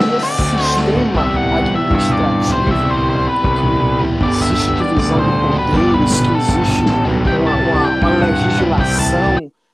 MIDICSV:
0, 0, Header, 1, 6, 480
1, 0, Start_track
1, 0, Tempo, 380228
1, 1467, Time_signature, 4, 2, 24, 8
1, 11868, End_track
2, 0, Start_track
2, 0, Title_t, "Lead electric guitar"
2, 0, Program_c, 0, 29
2, 0, Note_on_c, 0, 76, 95
2, 289, Note_on_c, 0, 74, 79
2, 296, Note_off_c, 0, 76, 0
2, 806, Note_off_c, 0, 74, 0
2, 806, Note_on_c, 0, 72, 79
2, 948, Note_off_c, 0, 72, 0
2, 1486, Note_on_c, 0, 76, 82
2, 1719, Note_off_c, 0, 76, 0
2, 1719, Note_on_c, 0, 78, 77
2, 2209, Note_off_c, 0, 78, 0
2, 2215, Note_on_c, 0, 76, 70
2, 2449, Note_off_c, 0, 76, 0
2, 2469, Note_on_c, 0, 76, 80
2, 2669, Note_on_c, 0, 74, 67
2, 2675, Note_off_c, 0, 76, 0
2, 3166, Note_off_c, 0, 74, 0
2, 3187, Note_on_c, 0, 72, 64
2, 3394, Note_off_c, 0, 72, 0
2, 3421, Note_on_c, 0, 76, 77
2, 3654, Note_off_c, 0, 76, 0
2, 3663, Note_on_c, 0, 72, 79
2, 3896, Note_off_c, 0, 72, 0
2, 3911, Note_on_c, 0, 72, 81
2, 4118, Note_off_c, 0, 72, 0
2, 4149, Note_on_c, 0, 71, 70
2, 5044, Note_off_c, 0, 71, 0
2, 5342, Note_on_c, 0, 74, 84
2, 5570, Note_on_c, 0, 76, 88
2, 5577, Note_off_c, 0, 74, 0
2, 6059, Note_off_c, 0, 76, 0
2, 6064, Note_on_c, 0, 74, 82
2, 6295, Note_off_c, 0, 74, 0
2, 6311, Note_on_c, 0, 74, 90
2, 6541, Note_off_c, 0, 74, 0
2, 6547, Note_on_c, 0, 72, 83
2, 7027, Note_off_c, 0, 72, 0
2, 7047, Note_on_c, 0, 71, 80
2, 7269, Note_off_c, 0, 71, 0
2, 7286, Note_on_c, 0, 74, 83
2, 7496, Note_off_c, 0, 74, 0
2, 7496, Note_on_c, 0, 71, 85
2, 7733, Note_off_c, 0, 71, 0
2, 7751, Note_on_c, 0, 71, 80
2, 7981, Note_off_c, 0, 71, 0
2, 8013, Note_on_c, 0, 69, 86
2, 8893, Note_off_c, 0, 69, 0
2, 9182, Note_on_c, 0, 79, 88
2, 9245, Note_off_c, 0, 79, 0
2, 9428, Note_on_c, 0, 81, 96
2, 9904, Note_off_c, 0, 81, 0
2, 9907, Note_on_c, 0, 79, 78
2, 10114, Note_off_c, 0, 79, 0
2, 10136, Note_on_c, 0, 79, 95
2, 10378, Note_off_c, 0, 79, 0
2, 10378, Note_on_c, 0, 78, 96
2, 10843, Note_off_c, 0, 78, 0
2, 11117, Note_on_c, 0, 79, 96
2, 11342, Note_off_c, 0, 79, 0
2, 11342, Note_on_c, 0, 81, 96
2, 11817, Note_off_c, 0, 81, 0
2, 11868, End_track
3, 0, Start_track
3, 0, Title_t, "Clean electric guitar"
3, 0, Program_c, 1, 27
3, 0, Note_on_c, 1, 50, 71
3, 0, Note_on_c, 1, 57, 64
3, 259, Note_on_c, 1, 66, 75
3, 262, Note_off_c, 1, 57, 0
3, 734, Note_off_c, 1, 50, 0
3, 749, Note_on_c, 1, 50, 75
3, 1454, Note_off_c, 1, 50, 0
3, 1464, Note_off_c, 1, 66, 0
3, 1481, Note_on_c, 1, 59, 87
3, 3131, Note_off_c, 1, 59, 0
3, 3136, Note_on_c, 1, 59, 76
3, 3386, Note_off_c, 1, 59, 0
3, 3391, Note_on_c, 1, 59, 84
3, 5071, Note_off_c, 1, 59, 0
3, 5076, Note_on_c, 1, 59, 73
3, 5311, Note_off_c, 1, 59, 0
3, 6982, Note_on_c, 1, 66, 88
3, 7216, Note_off_c, 1, 66, 0
3, 8907, Note_on_c, 1, 66, 69
3, 9137, Note_off_c, 1, 66, 0
3, 9194, Note_on_c, 1, 64, 88
3, 10822, Note_off_c, 1, 64, 0
3, 10837, Note_on_c, 1, 64, 81
3, 10849, Note_on_c, 1, 59, 76
3, 11058, Note_off_c, 1, 64, 0
3, 11064, Note_off_c, 1, 59, 0
3, 11116, Note_on_c, 1, 64, 89
3, 11868, Note_off_c, 1, 64, 0
3, 11868, End_track
4, 0, Start_track
4, 0, Title_t, "Overdriven electric guitar"
4, 0, Program_c, 2, 29
4, 0, Note_on_c, 2, 50, 64
4, 7, Note_on_c, 2, 57, 75
4, 19, Note_on_c, 2, 60, 76
4, 33, Note_on_c, 2, 66, 82
4, 453, Note_off_c, 2, 50, 0
4, 468, Note_on_c, 2, 50, 89
4, 473, Note_off_c, 2, 57, 0
4, 480, Note_off_c, 2, 60, 0
4, 488, Note_on_c, 2, 57, 95
4, 495, Note_on_c, 2, 60, 100
4, 498, Note_off_c, 2, 66, 0
4, 513, Note_on_c, 2, 66, 97
4, 697, Note_off_c, 2, 66, 0
4, 712, Note_on_c, 2, 66, 70
4, 731, Note_off_c, 2, 60, 0
4, 746, Note_off_c, 2, 57, 0
4, 746, Note_on_c, 2, 60, 70
4, 761, Note_on_c, 2, 57, 57
4, 952, Note_off_c, 2, 50, 0
4, 963, Note_off_c, 2, 57, 0
4, 968, Note_on_c, 2, 50, 76
4, 972, Note_off_c, 2, 60, 0
4, 978, Note_on_c, 2, 57, 67
4, 985, Note_off_c, 2, 66, 0
4, 987, Note_on_c, 2, 60, 78
4, 1000, Note_on_c, 2, 66, 72
4, 1184, Note_off_c, 2, 66, 0
4, 1199, Note_on_c, 2, 66, 78
4, 1209, Note_off_c, 2, 60, 0
4, 1224, Note_on_c, 2, 60, 66
4, 1231, Note_off_c, 2, 57, 0
4, 1246, Note_on_c, 2, 57, 64
4, 1426, Note_off_c, 2, 50, 0
4, 1426, Note_on_c, 2, 48, 71
4, 1431, Note_on_c, 2, 52, 84
4, 1439, Note_off_c, 2, 66, 0
4, 1443, Note_off_c, 2, 57, 0
4, 1448, Note_on_c, 2, 55, 77
4, 1451, Note_off_c, 2, 60, 0
4, 1456, Note_on_c, 2, 64, 77
4, 1466, Note_on_c, 2, 67, 82
4, 3117, Note_off_c, 2, 48, 0
4, 3119, Note_off_c, 2, 52, 0
4, 3122, Note_off_c, 2, 67, 0
4, 3127, Note_on_c, 2, 67, 71
4, 3128, Note_off_c, 2, 64, 0
4, 3144, Note_on_c, 2, 64, 80
4, 3147, Note_off_c, 2, 55, 0
4, 3152, Note_on_c, 2, 55, 63
4, 3160, Note_on_c, 2, 52, 66
4, 3182, Note_on_c, 2, 48, 66
4, 3330, Note_off_c, 2, 48, 0
4, 3345, Note_on_c, 2, 48, 71
4, 3348, Note_off_c, 2, 52, 0
4, 3364, Note_on_c, 2, 52, 79
4, 3369, Note_off_c, 2, 55, 0
4, 3371, Note_off_c, 2, 64, 0
4, 3374, Note_on_c, 2, 55, 78
4, 3386, Note_on_c, 2, 64, 74
4, 3388, Note_off_c, 2, 67, 0
4, 3393, Note_on_c, 2, 67, 73
4, 5034, Note_off_c, 2, 67, 0
4, 5036, Note_off_c, 2, 64, 0
4, 5039, Note_off_c, 2, 48, 0
4, 5039, Note_on_c, 2, 67, 78
4, 5048, Note_off_c, 2, 52, 0
4, 5051, Note_on_c, 2, 64, 72
4, 5057, Note_off_c, 2, 55, 0
4, 5062, Note_on_c, 2, 55, 75
4, 5077, Note_on_c, 2, 52, 71
4, 5090, Note_on_c, 2, 48, 63
4, 5290, Note_off_c, 2, 64, 0
4, 5293, Note_on_c, 2, 43, 80
4, 5302, Note_off_c, 2, 48, 0
4, 5303, Note_off_c, 2, 52, 0
4, 5307, Note_on_c, 2, 50, 84
4, 5320, Note_off_c, 2, 55, 0
4, 5320, Note_on_c, 2, 55, 78
4, 5325, Note_on_c, 2, 59, 77
4, 5333, Note_on_c, 2, 62, 84
4, 5338, Note_off_c, 2, 67, 0
4, 5343, Note_on_c, 2, 67, 88
4, 6957, Note_off_c, 2, 67, 0
4, 6962, Note_off_c, 2, 62, 0
4, 6962, Note_on_c, 2, 67, 81
4, 6972, Note_off_c, 2, 43, 0
4, 6977, Note_on_c, 2, 62, 84
4, 6979, Note_off_c, 2, 50, 0
4, 6981, Note_off_c, 2, 59, 0
4, 6986, Note_on_c, 2, 59, 72
4, 6991, Note_off_c, 2, 55, 0
4, 6996, Note_on_c, 2, 55, 74
4, 7006, Note_on_c, 2, 50, 63
4, 7015, Note_on_c, 2, 43, 62
4, 7192, Note_off_c, 2, 43, 0
4, 7207, Note_on_c, 2, 43, 82
4, 7208, Note_off_c, 2, 50, 0
4, 7213, Note_off_c, 2, 62, 0
4, 7223, Note_on_c, 2, 50, 73
4, 7228, Note_off_c, 2, 55, 0
4, 7233, Note_on_c, 2, 55, 77
4, 7235, Note_off_c, 2, 59, 0
4, 7240, Note_on_c, 2, 59, 93
4, 7247, Note_on_c, 2, 62, 81
4, 7252, Note_off_c, 2, 67, 0
4, 7257, Note_on_c, 2, 67, 74
4, 8886, Note_off_c, 2, 43, 0
4, 8893, Note_off_c, 2, 67, 0
4, 8894, Note_off_c, 2, 50, 0
4, 8897, Note_off_c, 2, 62, 0
4, 8898, Note_on_c, 2, 67, 75
4, 8912, Note_on_c, 2, 62, 79
4, 8917, Note_off_c, 2, 59, 0
4, 8922, Note_on_c, 2, 59, 69
4, 8924, Note_off_c, 2, 55, 0
4, 8929, Note_on_c, 2, 55, 73
4, 8942, Note_on_c, 2, 50, 70
4, 8943, Note_on_c, 2, 43, 61
4, 9127, Note_off_c, 2, 50, 0
4, 9132, Note_on_c, 2, 48, 89
4, 9139, Note_off_c, 2, 62, 0
4, 9142, Note_off_c, 2, 55, 0
4, 9147, Note_on_c, 2, 52, 84
4, 9149, Note_off_c, 2, 59, 0
4, 9154, Note_off_c, 2, 43, 0
4, 9154, Note_on_c, 2, 55, 82
4, 9168, Note_on_c, 2, 60, 81
4, 9177, Note_off_c, 2, 67, 0
4, 9182, Note_on_c, 2, 67, 92
4, 10805, Note_off_c, 2, 48, 0
4, 10809, Note_off_c, 2, 67, 0
4, 10812, Note_off_c, 2, 52, 0
4, 10815, Note_off_c, 2, 55, 0
4, 10825, Note_on_c, 2, 67, 78
4, 10832, Note_off_c, 2, 60, 0
4, 10837, Note_on_c, 2, 60, 77
4, 10848, Note_on_c, 2, 55, 70
4, 10865, Note_on_c, 2, 52, 73
4, 10872, Note_on_c, 2, 48, 69
4, 11045, Note_off_c, 2, 48, 0
4, 11050, Note_off_c, 2, 52, 0
4, 11052, Note_off_c, 2, 67, 0
4, 11060, Note_on_c, 2, 48, 76
4, 11064, Note_off_c, 2, 55, 0
4, 11065, Note_on_c, 2, 52, 76
4, 11082, Note_on_c, 2, 55, 80
4, 11089, Note_off_c, 2, 60, 0
4, 11094, Note_on_c, 2, 60, 85
4, 11102, Note_on_c, 2, 67, 93
4, 11868, Note_off_c, 2, 48, 0
4, 11868, Note_off_c, 2, 52, 0
4, 11868, Note_off_c, 2, 55, 0
4, 11868, Note_off_c, 2, 60, 0
4, 11868, Note_off_c, 2, 67, 0
4, 11868, End_track
5, 0, Start_track
5, 0, Title_t, "Picked electric bass"
5, 0, Program_c, 3, 34
5, 491, Note_on_c, 3, 38, 97
5, 1234, Note_off_c, 3, 38, 0
5, 1443, Note_on_c, 3, 36, 71
5, 2190, Note_off_c, 3, 36, 0
5, 2408, Note_on_c, 3, 43, 77
5, 3155, Note_off_c, 3, 43, 0
5, 3381, Note_on_c, 3, 36, 81
5, 4124, Note_off_c, 3, 36, 0
5, 4346, Note_on_c, 3, 36, 89
5, 5087, Note_off_c, 3, 36, 0
5, 5312, Note_on_c, 3, 31, 82
5, 6051, Note_off_c, 3, 31, 0
5, 6265, Note_on_c, 3, 38, 75
5, 7006, Note_off_c, 3, 38, 0
5, 7236, Note_on_c, 3, 31, 92
5, 7972, Note_off_c, 3, 31, 0
5, 8185, Note_on_c, 3, 31, 85
5, 8557, Note_off_c, 3, 31, 0
5, 8673, Note_on_c, 3, 33, 75
5, 8890, Note_off_c, 3, 33, 0
5, 8923, Note_on_c, 3, 35, 79
5, 9135, Note_off_c, 3, 35, 0
5, 9152, Note_on_c, 3, 36, 85
5, 9888, Note_off_c, 3, 36, 0
5, 10126, Note_on_c, 3, 43, 82
5, 10854, Note_off_c, 3, 43, 0
5, 11081, Note_on_c, 3, 36, 88
5, 11810, Note_off_c, 3, 36, 0
5, 11868, End_track
6, 0, Start_track
6, 0, Title_t, "Drums"
6, 6, Note_on_c, 9, 38, 115
6, 6, Note_on_c, 9, 51, 98
6, 15, Note_on_c, 9, 54, 98
6, 132, Note_off_c, 9, 38, 0
6, 132, Note_off_c, 9, 51, 0
6, 141, Note_off_c, 9, 54, 0
6, 243, Note_on_c, 9, 38, 34
6, 243, Note_on_c, 9, 51, 78
6, 369, Note_off_c, 9, 38, 0
6, 369, Note_off_c, 9, 51, 0
6, 483, Note_on_c, 9, 51, 94
6, 491, Note_on_c, 9, 36, 99
6, 609, Note_off_c, 9, 51, 0
6, 617, Note_off_c, 9, 36, 0
6, 728, Note_on_c, 9, 51, 81
6, 854, Note_off_c, 9, 51, 0
6, 969, Note_on_c, 9, 38, 62
6, 969, Note_on_c, 9, 54, 101
6, 1095, Note_off_c, 9, 38, 0
6, 1095, Note_off_c, 9, 54, 0
6, 1198, Note_on_c, 9, 43, 83
6, 1325, Note_off_c, 9, 43, 0
6, 1442, Note_on_c, 9, 43, 78
6, 1449, Note_on_c, 9, 36, 83
6, 1568, Note_off_c, 9, 43, 0
6, 1576, Note_off_c, 9, 36, 0
6, 1684, Note_on_c, 9, 43, 75
6, 1809, Note_off_c, 9, 43, 0
6, 1809, Note_on_c, 9, 43, 74
6, 1935, Note_off_c, 9, 43, 0
6, 2048, Note_on_c, 9, 43, 72
6, 2174, Note_off_c, 9, 43, 0
6, 2396, Note_on_c, 9, 43, 77
6, 2410, Note_on_c, 9, 36, 92
6, 2522, Note_off_c, 9, 43, 0
6, 2537, Note_off_c, 9, 36, 0
6, 2644, Note_on_c, 9, 43, 72
6, 2644, Note_on_c, 9, 47, 70
6, 2764, Note_off_c, 9, 43, 0
6, 2764, Note_on_c, 9, 43, 69
6, 2770, Note_off_c, 9, 47, 0
6, 2874, Note_on_c, 9, 47, 63
6, 2890, Note_off_c, 9, 43, 0
6, 3000, Note_off_c, 9, 47, 0
6, 3128, Note_on_c, 9, 43, 80
6, 3254, Note_off_c, 9, 43, 0
6, 3255, Note_on_c, 9, 43, 69
6, 3363, Note_off_c, 9, 43, 0
6, 3363, Note_on_c, 9, 43, 74
6, 3374, Note_on_c, 9, 36, 97
6, 3489, Note_off_c, 9, 43, 0
6, 3501, Note_off_c, 9, 36, 0
6, 3613, Note_on_c, 9, 43, 66
6, 3739, Note_off_c, 9, 43, 0
6, 3745, Note_on_c, 9, 43, 72
6, 3871, Note_off_c, 9, 43, 0
6, 3978, Note_on_c, 9, 43, 71
6, 4105, Note_off_c, 9, 43, 0
6, 4343, Note_on_c, 9, 43, 73
6, 4347, Note_on_c, 9, 36, 100
6, 4469, Note_off_c, 9, 43, 0
6, 4473, Note_off_c, 9, 36, 0
6, 4587, Note_on_c, 9, 43, 74
6, 4587, Note_on_c, 9, 47, 70
6, 4713, Note_off_c, 9, 43, 0
6, 4713, Note_off_c, 9, 47, 0
6, 4716, Note_on_c, 9, 43, 79
6, 4840, Note_on_c, 9, 47, 62
6, 4842, Note_off_c, 9, 43, 0
6, 4966, Note_off_c, 9, 47, 0
6, 5078, Note_on_c, 9, 43, 76
6, 5200, Note_off_c, 9, 43, 0
6, 5200, Note_on_c, 9, 43, 76
6, 5309, Note_off_c, 9, 43, 0
6, 5309, Note_on_c, 9, 43, 74
6, 5312, Note_on_c, 9, 36, 105
6, 5435, Note_off_c, 9, 43, 0
6, 5439, Note_off_c, 9, 36, 0
6, 5560, Note_on_c, 9, 43, 75
6, 5680, Note_off_c, 9, 43, 0
6, 5680, Note_on_c, 9, 43, 72
6, 5806, Note_off_c, 9, 43, 0
6, 5915, Note_on_c, 9, 43, 84
6, 6041, Note_off_c, 9, 43, 0
6, 6262, Note_on_c, 9, 43, 73
6, 6270, Note_on_c, 9, 36, 95
6, 6388, Note_off_c, 9, 43, 0
6, 6396, Note_off_c, 9, 36, 0
6, 6506, Note_on_c, 9, 43, 78
6, 6506, Note_on_c, 9, 47, 75
6, 6621, Note_off_c, 9, 43, 0
6, 6621, Note_on_c, 9, 43, 81
6, 6632, Note_off_c, 9, 47, 0
6, 6745, Note_on_c, 9, 47, 67
6, 6747, Note_off_c, 9, 43, 0
6, 6871, Note_off_c, 9, 47, 0
6, 6987, Note_on_c, 9, 43, 67
6, 7113, Note_off_c, 9, 43, 0
6, 7113, Note_on_c, 9, 43, 71
6, 7226, Note_off_c, 9, 43, 0
6, 7226, Note_on_c, 9, 43, 75
6, 7230, Note_on_c, 9, 36, 98
6, 7353, Note_off_c, 9, 43, 0
6, 7357, Note_off_c, 9, 36, 0
6, 7471, Note_on_c, 9, 43, 72
6, 7582, Note_off_c, 9, 43, 0
6, 7582, Note_on_c, 9, 43, 75
6, 7582, Note_on_c, 9, 47, 69
6, 7705, Note_on_c, 9, 38, 76
6, 7708, Note_off_c, 9, 43, 0
6, 7708, Note_off_c, 9, 47, 0
6, 7827, Note_on_c, 9, 47, 77
6, 7831, Note_off_c, 9, 38, 0
6, 7954, Note_off_c, 9, 47, 0
6, 8180, Note_on_c, 9, 43, 81
6, 8187, Note_on_c, 9, 36, 96
6, 8306, Note_off_c, 9, 43, 0
6, 8313, Note_off_c, 9, 36, 0
6, 8424, Note_on_c, 9, 43, 72
6, 8424, Note_on_c, 9, 47, 68
6, 8543, Note_off_c, 9, 43, 0
6, 8543, Note_on_c, 9, 43, 75
6, 8550, Note_off_c, 9, 47, 0
6, 8657, Note_on_c, 9, 38, 73
6, 8669, Note_off_c, 9, 43, 0
6, 8784, Note_off_c, 9, 38, 0
6, 8905, Note_on_c, 9, 43, 74
6, 9030, Note_off_c, 9, 43, 0
6, 9030, Note_on_c, 9, 43, 73
6, 9155, Note_on_c, 9, 36, 99
6, 9156, Note_off_c, 9, 43, 0
6, 9162, Note_on_c, 9, 43, 75
6, 9282, Note_off_c, 9, 36, 0
6, 9288, Note_off_c, 9, 43, 0
6, 9406, Note_on_c, 9, 43, 75
6, 9532, Note_off_c, 9, 43, 0
6, 9533, Note_on_c, 9, 43, 73
6, 9659, Note_off_c, 9, 43, 0
6, 9761, Note_on_c, 9, 43, 77
6, 9888, Note_off_c, 9, 43, 0
6, 10121, Note_on_c, 9, 36, 102
6, 10132, Note_on_c, 9, 43, 73
6, 10247, Note_off_c, 9, 36, 0
6, 10258, Note_off_c, 9, 43, 0
6, 10365, Note_on_c, 9, 43, 74
6, 10365, Note_on_c, 9, 47, 65
6, 10491, Note_off_c, 9, 43, 0
6, 10491, Note_off_c, 9, 47, 0
6, 10494, Note_on_c, 9, 43, 72
6, 10612, Note_on_c, 9, 47, 66
6, 10620, Note_off_c, 9, 43, 0
6, 10738, Note_off_c, 9, 47, 0
6, 10846, Note_on_c, 9, 43, 74
6, 10967, Note_off_c, 9, 43, 0
6, 10967, Note_on_c, 9, 43, 73
6, 11083, Note_on_c, 9, 36, 102
6, 11085, Note_off_c, 9, 43, 0
6, 11085, Note_on_c, 9, 43, 78
6, 11209, Note_off_c, 9, 36, 0
6, 11211, Note_off_c, 9, 43, 0
6, 11336, Note_on_c, 9, 43, 73
6, 11439, Note_off_c, 9, 43, 0
6, 11439, Note_on_c, 9, 43, 76
6, 11565, Note_off_c, 9, 43, 0
6, 11692, Note_on_c, 9, 43, 84
6, 11818, Note_off_c, 9, 43, 0
6, 11868, End_track
0, 0, End_of_file